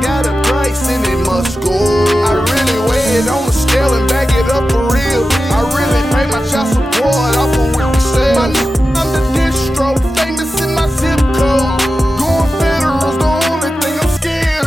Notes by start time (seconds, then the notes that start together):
0.07 C2 D4 D#4
0.32 G4
0.81 C4
1.06 G4
1.31 A#3
1.56 G4
1.73 G4
1.80 F2 C4 F4
2.30 D4 F4
2.54 C4
2.80 A4
3.05 A3 D#4
3.30 D4 F4
3.54 C2 C4 D#4
3.80 G4
4.30 C4
4.55 G4
4.80 A#3
5.05 D#4 G4
5.30 F2 C4 D4
5.79 F4
6.04 C4
6.30 A4
6.55 A3 C4
6.79 D4 F4
7.04 C2 D#4
7.29 G4
7.79 C4
8.05 G4
8.30 A#3
8.55 A#3 G4
8.79 C2 C4
9.04 G4
9.29 C4
9.54 G4
9.79 C4
10.04 A#3 F4
10.29 D#4
10.54 C2 G4
10.79 C4
11.04 D4
11.29 G4
11.54 C4
11.78 G4
12.28 F2 C4 D4
12.53 G4
12.78 C4
13.03 G4
13.28 C4
13.53 D#4 F4
13.77 D4 D#4
14.03 F2 F4